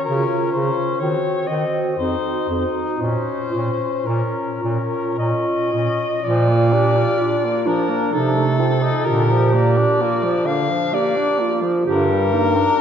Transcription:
0.05 bass clarinet C#3, tenor saxophone C#4, clarinet F4, soprano saxophone A#4
0.52 bass clarinet C#3, tenor saxophone C#4, clarinet F4, soprano saxophone C5
0.99 bass clarinet D#3, tenor saxophone C4, clarinet F#4, soprano saxophone C#5
1.47 bass clarinet D#3, tenor saxophone C4, clarinet F#4, soprano saxophone D#5
1.96 bass clarinet F2, tenor saxophone D#4, clarinet F#4, soprano saxophone C5
2.48 bass clarinet F2, tenor saxophone D#4, clarinet F#4
2.98 bass clarinet A#2, tenor saxophone C#4, clarinet F4, soprano saxophone C5
3.52 bass clarinet A#2, tenor saxophone C#4, clarinet F4
4.06 bass clarinet A#2, tenor saxophone C#4, clarinet F4, soprano saxophone A#4
4.62 bass clarinet A#2, tenor saxophone C#4, clarinet F4
5.17 bass clarinet A#2, tenor saxophone C#4, clarinet F4, soprano saxophone D#5
5.72 bass clarinet A#2, tenor saxophone C#4, clarinet F4
6.22 bass clarinet A#2, tenor saxophone F3, clarinet F4, soprano saxophone D5
6.48 tenor saxophone A#3
6.73 tenor saxophone D4, clarinet G4
6.96 tenor saxophone F4
7.18 tenor saxophone D4, clarinet F4
7.45 tenor saxophone A#3
7.66 tenor saxophone F3, clarinet D4, soprano saxophone A#4
7.89 tenor saxophone A#3
8.13 bass clarinet C3, tenor saxophone F3, clarinet D#4, soprano saxophone A4
8.36 tenor saxophone A3
8.59 tenor saxophone C4, clarinet F4
8.82 tenor saxophone D#4
9.05 bass clarinet A#2, tenor saxophone D3, clarinet G4, soprano saxophone A#4
9.31 tenor saxophone F3
9.53 tenor saxophone A#3, soprano saxophone D5
9.77 tenor saxophone D4
10.01 tenor saxophone A#3, clarinet F4
10.24 tenor saxophone F3
10.46 tenor saxophone D3, clarinet D4, soprano saxophone F5
10.70 tenor saxophone F3
10.93 tenor saxophone A#3, clarinet G4, soprano saxophone D5
11.16 tenor saxophone D4
11.39 tenor saxophone A#3, clarinet F4
11.62 tenor saxophone F3
11.86 bass clarinet G2, tenor saxophone D3, clarinet G4, soprano saxophone A#4
12.10 tenor saxophone G3
12.33 tenor saxophone A#3, clarinet D#4
12.57 tenor saxophone D4

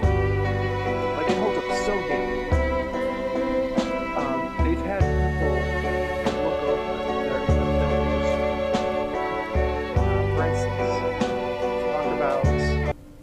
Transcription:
Already playing: clean electric guitar A3 D4
0.02 fingered electric bass G1, clean electric guitar F#3, grand piano G3 B3 F#4, string section D4 F#5 B5, cello G4, violin section B4, kick, closed hi-hat
0.23 clean electric guitar F#3
0.43 grand piano G3 B3 F#4, clean electric guitar B3, cello F#4, closed hi-hat
0.64 clean electric guitar F#3
0.84 grand piano G3 B3 F#4, clean electric guitar D4, cello E4, closed hi-hat
1.05 clean electric guitar B3
1.26 clean electric guitar F#3, grand piano G3 B3 F#4, cello F#4, snare, closed hi-hat
1.47 clean electric guitar F#3
1.68 grand piano G3 B3 F#4, clean electric guitar B3, closed hi-hat
1.88 clean electric guitar F#3
2.09 grand piano G3 B3 F#4, clean electric guitar D4, closed hi-hat
2.29 clean electric guitar B3
2.46 clean electric guitar G3, violin section B4
2.51 fingered electric bass C2, grand piano B3 C4 E4, cello E4, violin section C5, string section C5 E5, kick, closed hi-hat
2.70 clean electric guitar G3
2.92 grand piano B3 C4 E4, cello C4, closed hi-hat
3.12 clean electric guitar G3
3.33 grand piano B3 C4 E4, cello C4, clean electric guitar E4, closed hi-hat
3.74 clean electric guitar G3, grand piano B3 C4 E4, cello E4, snare, closed hi-hat
3.95 clean electric guitar G3
4.16 grand piano B3 C4 E4, snare, closed hi-hat
4.37 clean electric guitar G3
4.58 grand piano B3 C4 E4, clean electric guitar E4, kick, closed hi-hat
4.78 clean electric guitar B3
4.99 fingered electric bass D2, clean electric guitar F#3, grand piano A3 D4 F#4, cello F#4, string section A4 F#5 A5, violin section C#5, kick, closed hi-hat
5.20 clean electric guitar F#3
5.41 clean electric guitar A3, grand piano A3 D4 F#4, closed hi-hat
5.61 clean electric guitar F#3
5.82 grand piano A3 D4 F#4, clean electric guitar D4, closed hi-hat
6.03 clean electric guitar A3
6.24 clean electric guitar F#3, grand piano A3 D4 F#4, cello D4, snare, closed hi-hat
6.45 clean electric guitar F#3
6.66 clean electric guitar A3, grand piano A3 D4 F#4, closed hi-hat
6.87 clean electric guitar F#3
7.04 grand piano A3, cello D4
7.08 cello C#4, grand piano D4 F#4, closed hi-hat
7.28 clean electric guitar A3
7.48 fingered electric bass D2, clean electric guitar F#3, grand piano A3 D4 F#4, cello D4, kick, closed hi-hat
7.70 clean electric guitar F#3
7.90 grand piano A3 D4 F#4, clean electric guitar A3, closed hi-hat
8.11 clean electric guitar F#3
8.31 grand piano A3 D4 F#4, clean electric guitar D4, closed hi-hat
8.52 clean electric guitar A3
8.72 clean electric guitar F#3, grand piano A3 D4 F#4, cello D4, snare, closed hi-hat
8.93 clean electric guitar F#3
9.13 grand piano A3 D4 F#4, clean electric guitar A3, cello E4, closed hi-hat
9.34 clean electric guitar F#3
9.54 grand piano A3 D4 F#4, clean electric guitar D4, cello F#4, kick, closed hi-hat
9.75 clean electric guitar A3
9.95 fingered electric bass G1, clean electric guitar F#3, grand piano G3 B3 F#4, cello G4, violin section B4, string section B4 D5 F#5, kick, closed hi-hat
10.17 clean electric guitar F#3
10.37 grand piano G3 B3 F#4, clean electric guitar B3, cello F#4, closed hi-hat
10.57 clean electric guitar F#3
10.78 grand piano G3 B3 F#4, clean electric guitar D4, cello E4, closed hi-hat
10.99 clean electric guitar B3
11.20 clean electric guitar F#3, grand piano G3 B3 F#4, cello D4, snare, closed hi-hat
11.40 clean electric guitar F#3
11.60 grand piano G3 B3 F#4, clean electric guitar B3, closed hi-hat
11.81 clean electric guitar F#3
12.01 grand piano G3 B3 F#4, clean electric guitar D4, closed hi-hat
12.22 clean electric guitar B3
12.43 fingered electric bass D2, clean electric guitar F#3, grand piano A3 D4 F#4, cello F#4, violin section A4, string section A4 D5 F#5, kick, closed hi-hat
12.64 clean electric guitar F#3
12.85 clean electric guitar A3, grand piano A3 D4 F#4, cello D4, closed hi-hat

